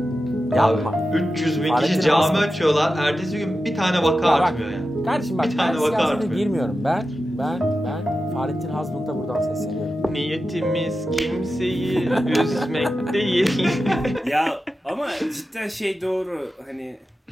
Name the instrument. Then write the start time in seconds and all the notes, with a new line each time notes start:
upright piano
Already playing: B2 C#3 G#3 B4
0.10 B2
0.33 G#3
0.52 G#2 D#5
0.74 G#3
0.93 D#3 F5
1.15 F3
1.36 D#3
1.57 G#3
1.79 D#3
2.01 G#3
2.19 D#3 D#5
2.42 G#3
2.62 D#3
2.87 F3
3.09 D#3
3.31 G#3
3.54 D#3
3.79 G#3
4.02 E2 A#4
4.25 G#3
4.50 B2
4.70 C#3
4.95 B2 G#4
5.17 G#3
5.38 B2
5.60 G#3
5.85 B2
6.06 G#3
6.30 B2
6.50 C#3
6.71 B2
6.94 G#3
7.18 B2
7.40 G#3
7.61 G#2 D#5
7.87 G#3
8.06 D#3 F5
8.29 F3
8.51 D#3
8.72 G#3
8.93 D#3
9.15 G#3
9.35 D#3 D#5
9.60 G#3
9.78 D#3
9.99 F3
10.19 D#3
10.43 G#3
10.62 D#3 C5
10.87 G#3
11.07 E2 A#4
11.30 G#3
11.51 B2
11.70 C#3
11.93 B2
12.12 G#3
12.35 B2 G#4
12.56 G#3
12.77 B2 B4
13.00 G#3
13.20 B2
13.43 C#3
13.65 B2
13.85 G#3
14.08 B2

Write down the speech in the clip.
Yapma. Abi, 300 bin Fahrettin kişi cami Azmi. açıyorlar. Ertesi gün bir tane vaka Ya bak, artmıyor yani. Kardeşim bak Bir tane ben vaka artmıyor. girmiyorum. Ben ben ben Fahrettin Hazmınt'a buradan sesleniyorum. Niyetimiz kimseyi üzmek değil. ya ama cidden şey doğru hani